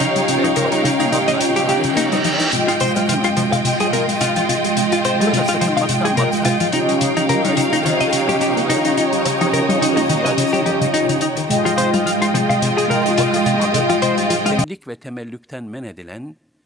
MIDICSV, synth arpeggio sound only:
0, 0, Header, 1, 2, 480
1, 0, Start_track
1, 0, Tempo, 560748
1, 243, Time_signature, 4, 2, 24, 8
1, 12533, End_track
2, 0, Start_track
2, 0, Title_t, "Synth arpeggio sound"
2, 0, Program_c, 0, 84
2, 5, Note_on_c, 0, 49, 74
2, 56, Note_off_c, 0, 49, 0
2, 138, Note_on_c, 0, 55, 70
2, 178, Note_off_c, 0, 55, 0
2, 247, Note_on_c, 0, 49, 78
2, 296, Note_off_c, 0, 49, 0
2, 377, Note_on_c, 0, 53, 75
2, 418, Note_off_c, 0, 53, 0
2, 484, Note_on_c, 0, 49, 73
2, 535, Note_off_c, 0, 49, 0
2, 617, Note_on_c, 0, 55, 97
2, 641, Note_off_c, 0, 55, 0
2, 724, Note_on_c, 0, 49, 78
2, 755, Note_off_c, 0, 49, 0
2, 857, Note_on_c, 0, 58, 71
2, 898, Note_off_c, 0, 58, 0
2, 963, Note_on_c, 0, 49, 71
2, 1014, Note_off_c, 0, 49, 0
2, 1097, Note_on_c, 0, 53, 71
2, 1138, Note_off_c, 0, 53, 0
2, 1203, Note_on_c, 0, 49, 77
2, 1280, Note_off_c, 0, 49, 0
2, 1336, Note_on_c, 0, 55, 71
2, 1378, Note_off_c, 0, 55, 0
2, 1445, Note_on_c, 0, 49, 75
2, 1521, Note_off_c, 0, 49, 0
2, 1579, Note_on_c, 0, 49, 73
2, 1602, Note_off_c, 0, 49, 0
2, 1684, Note_on_c, 0, 58, 88
2, 1735, Note_off_c, 0, 58, 0
2, 1816, Note_on_c, 0, 55, 96
2, 1857, Note_off_c, 0, 55, 0
2, 1924, Note_on_c, 0, 53, 71
2, 1975, Note_off_c, 0, 53, 0
2, 2056, Note_on_c, 0, 63, 96
2, 2118, Note_off_c, 0, 63, 0
2, 2165, Note_on_c, 0, 48, 74
2, 2215, Note_off_c, 0, 48, 0
2, 2298, Note_on_c, 0, 53, 73
2, 2339, Note_off_c, 0, 53, 0
2, 2406, Note_on_c, 0, 48, 72
2, 2456, Note_off_c, 0, 48, 0
2, 2538, Note_on_c, 0, 55, 97
2, 2562, Note_off_c, 0, 55, 0
2, 2644, Note_on_c, 0, 48, 78
2, 2674, Note_off_c, 0, 48, 0
2, 2778, Note_on_c, 0, 56, 71
2, 2819, Note_off_c, 0, 56, 0
2, 2885, Note_on_c, 0, 48, 72
2, 2935, Note_off_c, 0, 48, 0
2, 3016, Note_on_c, 0, 48, 71
2, 3041, Note_off_c, 0, 48, 0
2, 3123, Note_on_c, 0, 48, 78
2, 3200, Note_off_c, 0, 48, 0
2, 3256, Note_on_c, 0, 55, 72
2, 3297, Note_off_c, 0, 55, 0
2, 3365, Note_on_c, 0, 48, 75
2, 3415, Note_off_c, 0, 48, 0
2, 3497, Note_on_c, 0, 56, 72
2, 3538, Note_off_c, 0, 56, 0
2, 3604, Note_on_c, 0, 48, 74
2, 3634, Note_off_c, 0, 48, 0
2, 3737, Note_on_c, 0, 53, 77
2, 3778, Note_off_c, 0, 53, 0
2, 3844, Note_on_c, 0, 48, 72
2, 3895, Note_off_c, 0, 48, 0
2, 3977, Note_on_c, 0, 55, 74
2, 4018, Note_off_c, 0, 55, 0
2, 4084, Note_on_c, 0, 48, 77
2, 4135, Note_off_c, 0, 48, 0
2, 4216, Note_on_c, 0, 53, 72
2, 4258, Note_off_c, 0, 53, 0
2, 4323, Note_on_c, 0, 48, 72
2, 4374, Note_off_c, 0, 48, 0
2, 4455, Note_on_c, 0, 55, 96
2, 4481, Note_off_c, 0, 55, 0
2, 4562, Note_on_c, 0, 48, 78
2, 4594, Note_off_c, 0, 48, 0
2, 4695, Note_on_c, 0, 56, 69
2, 4737, Note_off_c, 0, 56, 0
2, 4802, Note_on_c, 0, 48, 72
2, 4854, Note_off_c, 0, 48, 0
2, 4934, Note_on_c, 0, 48, 69
2, 4960, Note_off_c, 0, 48, 0
2, 5043, Note_on_c, 0, 48, 74
2, 5120, Note_off_c, 0, 48, 0
2, 5176, Note_on_c, 0, 55, 73
2, 5217, Note_off_c, 0, 55, 0
2, 5283, Note_on_c, 0, 48, 70
2, 5334, Note_off_c, 0, 48, 0
2, 5417, Note_on_c, 0, 56, 73
2, 5458, Note_off_c, 0, 56, 0
2, 5524, Note_on_c, 0, 48, 74
2, 5554, Note_off_c, 0, 48, 0
2, 5656, Note_on_c, 0, 53, 77
2, 5697, Note_off_c, 0, 53, 0
2, 5764, Note_on_c, 0, 49, 71
2, 5815, Note_off_c, 0, 49, 0
2, 5895, Note_on_c, 0, 55, 72
2, 5937, Note_off_c, 0, 55, 0
2, 6003, Note_on_c, 0, 49, 75
2, 6055, Note_off_c, 0, 49, 0
2, 6136, Note_on_c, 0, 53, 74
2, 6178, Note_off_c, 0, 53, 0
2, 6243, Note_on_c, 0, 49, 69
2, 6295, Note_off_c, 0, 49, 0
2, 6375, Note_on_c, 0, 55, 99
2, 6401, Note_off_c, 0, 55, 0
2, 6483, Note_on_c, 0, 49, 77
2, 6514, Note_off_c, 0, 49, 0
2, 6615, Note_on_c, 0, 58, 71
2, 6657, Note_off_c, 0, 58, 0
2, 6723, Note_on_c, 0, 49, 72
2, 6774, Note_off_c, 0, 49, 0
2, 6855, Note_on_c, 0, 49, 71
2, 6880, Note_off_c, 0, 49, 0
2, 6961, Note_on_c, 0, 49, 75
2, 7039, Note_off_c, 0, 49, 0
2, 7095, Note_on_c, 0, 55, 72
2, 7137, Note_off_c, 0, 55, 0
2, 7200, Note_on_c, 0, 49, 72
2, 7253, Note_off_c, 0, 49, 0
2, 7334, Note_on_c, 0, 58, 76
2, 7377, Note_off_c, 0, 58, 0
2, 7442, Note_on_c, 0, 49, 76
2, 7473, Note_off_c, 0, 49, 0
2, 7576, Note_on_c, 0, 53, 76
2, 7618, Note_off_c, 0, 53, 0
2, 7683, Note_on_c, 0, 49, 71
2, 7735, Note_off_c, 0, 49, 0
2, 7816, Note_on_c, 0, 55, 69
2, 7857, Note_off_c, 0, 55, 0
2, 7923, Note_on_c, 0, 49, 77
2, 7975, Note_off_c, 0, 49, 0
2, 8056, Note_on_c, 0, 53, 73
2, 8097, Note_off_c, 0, 53, 0
2, 8162, Note_on_c, 0, 49, 71
2, 8214, Note_off_c, 0, 49, 0
2, 8295, Note_on_c, 0, 55, 98
2, 8320, Note_off_c, 0, 55, 0
2, 8403, Note_on_c, 0, 49, 77
2, 8434, Note_off_c, 0, 49, 0
2, 8535, Note_on_c, 0, 58, 70
2, 8577, Note_off_c, 0, 58, 0
2, 8643, Note_on_c, 0, 49, 72
2, 8695, Note_off_c, 0, 49, 0
2, 8776, Note_on_c, 0, 49, 72
2, 8801, Note_off_c, 0, 49, 0
2, 8883, Note_on_c, 0, 49, 76
2, 8960, Note_off_c, 0, 49, 0
2, 9017, Note_on_c, 0, 55, 72
2, 9058, Note_off_c, 0, 55, 0
2, 9124, Note_on_c, 0, 53, 73
2, 9201, Note_off_c, 0, 53, 0
2, 9256, Note_on_c, 0, 49, 72
2, 9281, Note_off_c, 0, 49, 0
2, 9364, Note_on_c, 0, 53, 74
2, 9441, Note_off_c, 0, 53, 0
2, 9496, Note_on_c, 0, 49, 76
2, 9521, Note_off_c, 0, 49, 0
2, 9603, Note_on_c, 0, 51, 70
2, 9654, Note_off_c, 0, 51, 0
2, 9736, Note_on_c, 0, 51, 91
2, 9777, Note_off_c, 0, 51, 0
2, 9845, Note_on_c, 0, 48, 78
2, 9896, Note_off_c, 0, 48, 0
2, 9978, Note_on_c, 0, 53, 72
2, 10019, Note_off_c, 0, 53, 0
2, 10084, Note_on_c, 0, 48, 72
2, 10135, Note_off_c, 0, 48, 0
2, 10220, Note_on_c, 0, 55, 97
2, 10243, Note_off_c, 0, 55, 0
2, 10326, Note_on_c, 0, 53, 78
2, 10376, Note_off_c, 0, 53, 0
2, 10458, Note_on_c, 0, 56, 71
2, 10499, Note_off_c, 0, 56, 0
2, 10565, Note_on_c, 0, 48, 72
2, 10616, Note_off_c, 0, 48, 0
2, 10697, Note_on_c, 0, 48, 74
2, 10722, Note_off_c, 0, 48, 0
2, 10805, Note_on_c, 0, 48, 78
2, 10881, Note_off_c, 0, 48, 0
2, 10940, Note_on_c, 0, 55, 72
2, 10979, Note_off_c, 0, 55, 0
2, 11045, Note_on_c, 0, 48, 73
2, 11095, Note_off_c, 0, 48, 0
2, 11177, Note_on_c, 0, 56, 73
2, 11218, Note_off_c, 0, 56, 0
2, 11285, Note_on_c, 0, 48, 74
2, 11315, Note_off_c, 0, 48, 0
2, 11416, Note_on_c, 0, 53, 73
2, 11458, Note_off_c, 0, 53, 0
2, 11523, Note_on_c, 0, 48, 71
2, 11575, Note_off_c, 0, 48, 0
2, 11656, Note_on_c, 0, 55, 71
2, 11698, Note_off_c, 0, 55, 0
2, 11764, Note_on_c, 0, 48, 75
2, 11815, Note_off_c, 0, 48, 0
2, 11896, Note_on_c, 0, 53, 74
2, 11938, Note_off_c, 0, 53, 0
2, 12004, Note_on_c, 0, 48, 71
2, 12055, Note_off_c, 0, 48, 0
2, 12135, Note_on_c, 0, 55, 97
2, 12161, Note_off_c, 0, 55, 0
2, 12243, Note_on_c, 0, 53, 81
2, 12295, Note_off_c, 0, 53, 0
2, 12374, Note_on_c, 0, 56, 71
2, 12417, Note_off_c, 0, 56, 0
2, 12483, Note_on_c, 0, 48, 71
2, 12533, Note_off_c, 0, 48, 0
2, 12533, End_track
0, 0, End_of_file